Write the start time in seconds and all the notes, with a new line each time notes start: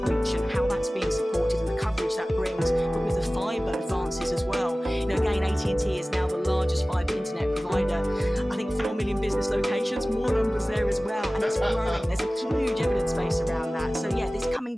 Already playing: B3 D4 G4 B4
0.03 A1 A3 B3 C#4 A4 E5 A5 C#6, kick, closed hi-hat, maracas
0.10 A4
0.23 maracas
0.38 A4, maracas
0.54 F#1 B4, kick, maracas
0.70 E4, closed hi-hat, maracas
0.86 maracas
1.02 G1 A4, finger snap, snare
1.18 A4, maracas
1.34 A1 B4 C#5, closed hi-hat, maracas
1.50 maracas
1.66 G4, maracas
1.82 A1 A4, kick, maracas
1.98 E4 A4, finger snap, snare, closed hi-hat, maracas
2.14 maracas
2.30 A4, kick
2.45 snare, maracas
2.58 E1 E3 B3 B4 E5 G5 E6, kick, closed hi-hat, maracas
2.66 G4
2.78 maracas
2.93 E4 A4, maracas
3.10 G1 B4, kick, maracas
3.25 B3, closed hi-hat, maracas
3.41 maracas
3.57 F#1 E4 A4
3.73 high timbale, maracas
3.89 E1 G4, kick, closed hi-hat, maracas
4.06 maracas
4.21 D4 B4, snare, maracas
4.37 E1 E4, kick, maracas
4.53 B3 B4, finger snap, snare, closed hi-hat, high timbale, maracas
4.69 maracas
4.85 A1 E4 G4, high timbale
5.01 maracas
5.13 D2 D3 A3 A4 D5 F#5 D6, kick, closed hi-hat, maracas
5.17 D3 F#4
5.33 maracas
5.48 D4, maracas
5.65 B1 B4, kick, maracas
5.81 A3, closed hi-hat, maracas
5.97 maracas
6.13 C#2 D4 A4, finger snap, snare
6.29 A4, maracas
6.45 D2 F#4 B4, closed hi-hat, maracas
6.61 maracas
6.77 D4, maracas
6.92 D2, kick, maracas
7.08 A3 A4, finger snap, snare, closed hi-hat, maracas
7.25 maracas
7.40 D4 A4, kick
7.56 snare, maracas
7.69 G1 G3 D4 B4 G5, kick, closed hi-hat, maracas
7.76 B4
7.89 maracas
8.04 D4 A4, maracas
8.20 A1 B4, kick, maracas
8.36 B3, closed hi-hat, maracas
8.53 maracas
8.68 G1 D4 A4
8.85 high timbale, maracas
9.00 G1 G4, kick, closed hi-hat, maracas
9.17 maracas
9.30 G3 D4 B4, maracas
9.48 F#1, maracas
9.64 B3 B4, finger snap, snare, closed hi-hat, high timbale, maracas
9.80 maracas
9.96 E1 D4 G4, high timbale
10.12 maracas
10.24 A1 B3 C#4 A4 E5 A5 C#6, kick, closed hi-hat, maracas
10.28 A3 A4
10.44 maracas
10.59 A4, maracas
10.76 F#1 B4, kick, maracas
10.91 E4, closed hi-hat, maracas
11.08 maracas
11.23 G1 A4, finger snap, snare
11.39 A4, maracas
11.55 A1 B4 C#5, closed hi-hat, maracas
11.72 maracas
11.88 A4, maracas
12.03 A1, kick, maracas
12.19 E4 A4, finger snap, snare, closed hi-hat, maracas
12.36 maracas
12.49 B3 C#4 A4, kick
12.67 snare, maracas
12.79 E1 E3 B3 B4 E5 G5 E6, kick, closed hi-hat
12.83 G4, maracas
12.99 maracas
13.15 E4 A4, maracas
13.31 G1 B4, kick, maracas
13.47 B3, closed hi-hat, maracas
13.63 maracas
13.79 F#1 E4 A4, maracas
13.95 high timbale, maracas
14.11 E1 G4, kick, closed hi-hat, maracas
14.27 maracas
14.42 E4 B4, snare, maracas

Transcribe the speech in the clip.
reach and how that's being supported and the coverage that brings, but with the fibre advances as well, you know, again, AT and T is now the largest fibre internet provider. I think four million business locations, more numbers there as well, and it's growing. There's a huge evidence base around that. So yeah, this coming